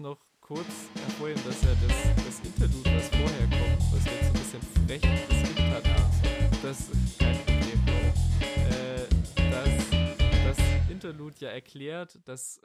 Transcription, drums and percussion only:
0.55 snare soft
0.69 snare medium
0.96 snare medium
1.08 snare medium
1.36 snare medium
1.50 snare medium
1.63 kick loud
1.63 crash medium
1.77 snare soft
1.89 kick medium
1.89 closed hi-hat medium
2.04 closed hi-hat soft
2.17 snare loud
2.32 closed hi-hat soft
2.44 closed hi-hat medium
2.59 closed hi-hat medium
2.71 closed hi-hat medium
2.86 kick medium
2.86 closed hi-hat soft
2.99 snare soft
2.99 closed hi-hat medium
3.13 kick medium
3.13 closed hi-hat medium
3.26 snare loud
3.40 closed hi-hat soft
3.53 open hi-hat medium
3.67 closed hi-hat soft
3.80 closed hi-hat medium
3.94 snare soft
3.94 closed hi-hat soft
4.07 closed hi-hat medium
4.22 closed hi-hat soft
4.35 snare loud
4.62 closed hi-hat medium
4.75 kick medium
4.75 closed hi-hat soft
4.88 closed hi-hat medium
5.03 kick medium
5.03 closed hi-hat soft
5.16 snare soft
5.16 closed hi-hat medium
5.30 kick medium
5.30 closed hi-hat medium
5.44 snare loud
5.58 closed hi-hat soft
5.70 open hi-hat medium
5.85 kick medium
5.85 closed hi-hat soft
5.97 kick loud
5.97 closed hi-hat medium
6.11 snare soft
6.11 closed hi-hat soft
6.25 kick medium
6.25 closed hi-hat medium
6.40 closed hi-hat soft
6.52 snare loud
6.66 closed hi-hat soft
6.79 closed hi-hat medium
6.93 closed hi-hat medium
7.06 closed hi-hat medium
7.20 kick medium
7.20 closed hi-hat soft
7.33 snare soft
7.33 closed hi-hat medium
7.48 kick medium
7.48 closed hi-hat medium
7.61 snare loud
7.75 closed hi-hat soft
7.88 open hi-hat medium
8.03 closed hi-hat medium
8.15 closed hi-hat medium
8.30 snare soft
8.30 closed hi-hat soft
8.43 closed hi-hat medium
8.58 closed hi-hat soft
8.71 snare loud
8.97 closed hi-hat medium
9.11 kick loud
9.11 closed hi-hat soft
9.25 closed hi-hat medium
9.38 kick medium
9.38 closed hi-hat soft
9.52 snare soft
9.52 closed hi-hat medium
9.66 kick medium
9.66 closed hi-hat medium
9.79 snare loud
9.94 closed hi-hat soft
10.06 open hi-hat medium
10.20 kick medium
10.20 closed hi-hat medium
10.32 kick loud
10.32 snare medium
10.59 kick loud
10.59 crash medium

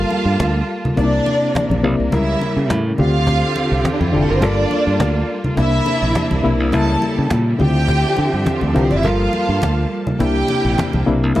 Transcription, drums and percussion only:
0.11 muted conga soft
0.40 cajon bass loud
0.40 cajon slap loud
0.40 high conga medium
0.68 cajon slap soft
0.85 low conga medium
0.97 cajon bass loud
1.26 muted conga medium
1.42 cajon slap soft
1.55 cajon bass loud
1.55 cajon slap loud
1.55 high conga medium
1.71 high conga medium
1.84 cajon slap soft
1.98 cajon slap soft
2.12 cajon bass loud
2.12 muted conga medium
2.41 muted conga medium
2.70 cajon bass loud
2.70 cajon slap loud
2.70 high conga medium
2.98 cajon slap soft
2.98 low conga medium
3.27 cajon bass loud
3.27 muted conga soft
3.56 muted conga medium
3.85 cajon bass loud
3.85 cajon slap loud
3.85 high conga medium
4.01 high conga medium
4.13 cajon slap soft
4.42 cajon bass loud
4.42 muted conga medium
4.71 muted conga medium
5.00 cajon bass loud
5.00 cajon slap loud
5.00 high conga medium
5.28 cajon slap soft
5.44 low conga medium
5.57 cajon bass loud
5.57 muted conga soft
5.86 muted conga medium
6.15 cajon bass loud
6.15 cajon slap loud
6.15 high conga medium
6.31 high conga medium
6.44 cajon slap soft
6.59 cajon slap soft
6.72 cajon bass loud
6.72 muted conga soft
7.02 muted conga medium
7.30 cajon bass loud
7.30 cajon slap loud
7.30 high conga medium
7.60 low conga medium
7.88 cajon bass loud
8.16 muted conga medium
8.46 cajon bass loud
8.46 cajon slap medium
8.46 high conga medium
8.61 high conga medium
8.76 cajon bass medium
8.91 cajon bass medium
8.91 high conga soft
9.03 cajon bass medium
9.03 muted conga soft
9.33 muted conga medium
9.62 cajon bass loud
9.62 cajon slap loud
9.62 high conga medium
9.91 cajon slap soft
10.07 low conga medium
10.20 cajon bass loud
10.48 muted conga medium
10.78 cajon bass loud
10.78 cajon slap loud
10.78 high conga medium
10.93 high conga medium
11.07 cajon slap soft
11.22 cajon slap soft
11.35 cajon bass loud
11.35 muted conga medium

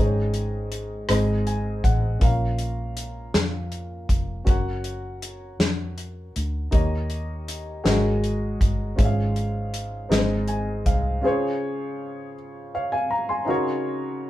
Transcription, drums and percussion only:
0.34 closed hi-hat soft
0.72 closed hi-hat medium
1.09 cross-stick loud
1.09 closed hi-hat medium
1.47 closed hi-hat soft
1.84 kick medium
1.84 closed hi-hat medium
2.21 kick medium
2.21 closed hi-hat medium
2.59 closed hi-hat soft
2.97 closed hi-hat medium
3.34 snare loud
3.34 closed hi-hat medium
3.72 closed hi-hat soft
4.09 kick medium
4.09 closed hi-hat medium
4.47 kick medium
4.47 closed hi-hat medium
4.84 closed hi-hat soft
5.22 closed hi-hat medium
5.60 snare loud
5.60 closed hi-hat medium
5.98 closed hi-hat soft
6.36 closed hi-hat medium
6.72 kick medium
6.72 closed hi-hat medium
7.10 closed hi-hat soft
7.48 closed hi-hat medium
7.86 snare loud
7.86 closed hi-hat medium
8.24 closed hi-hat soft
8.61 kick medium
8.61 closed hi-hat medium
8.99 kick medium
8.99 closed hi-hat medium
9.36 closed hi-hat soft
9.74 closed hi-hat medium
10.12 snare loud
10.12 closed hi-hat medium
10.47 closed hi-hat soft
10.86 kick medium
10.86 closed hi-hat medium

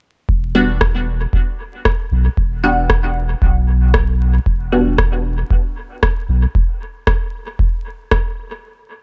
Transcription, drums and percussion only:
0.29 kick loud
0.81 kick loud
0.81 cross-stick medium
1.33 kick loud
1.85 kick loud
1.85 cross-stick medium
2.37 kick loud
2.90 kick loud
2.90 cross-stick medium
3.42 kick loud
3.94 kick loud
3.94 cross-stick medium
4.46 kick loud
4.98 kick loud
4.98 cross-stick medium
5.51 kick loud
6.03 kick loud
6.03 cross-stick medium
6.55 kick loud
7.07 kick loud
7.07 cross-stick medium
7.59 kick loud
8.11 kick loud
8.11 cross-stick medium

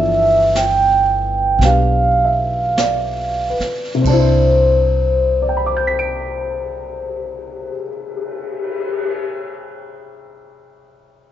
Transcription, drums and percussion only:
0.55 snare soft
0.55 hi-hat pedal soft
1.61 brush sweep soft
1.61 snare soft
2.78 snare soft
2.78 hi-hat pedal soft
3.60 snare soft
4.04 kick soft
4.04 ride soft
4.95 cymbal swell soft

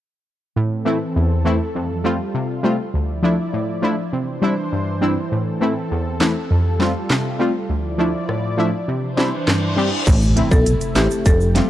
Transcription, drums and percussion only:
6.21 snare loud
6.21 clap medium
6.81 snare medium
7.10 snare loud
7.10 clap medium
8.29 cross-stick medium
9.18 snare medium
9.48 cross-stick medium
9.48 snare loud
9.48 clap medium
10.07 kick loud
10.07 closed hi-hat medium
10.07 crash loud
10.07 shaker medium
10.22 shaker soft
10.37 closed hi-hat medium
10.51 kick loud
10.51 shaker medium
10.66 closed hi-hat medium
10.66 shaker medium
10.81 closed hi-hat medium
10.81 shaker medium
10.96 snare loud
10.96 clap medium
10.96 closed hi-hat medium
10.96 shaker medium
11.11 shaker medium
11.26 kick loud
11.26 closed hi-hat medium
11.26 shaker medium
11.41 shaker medium
11.56 snare medium
11.56 closed hi-hat medium

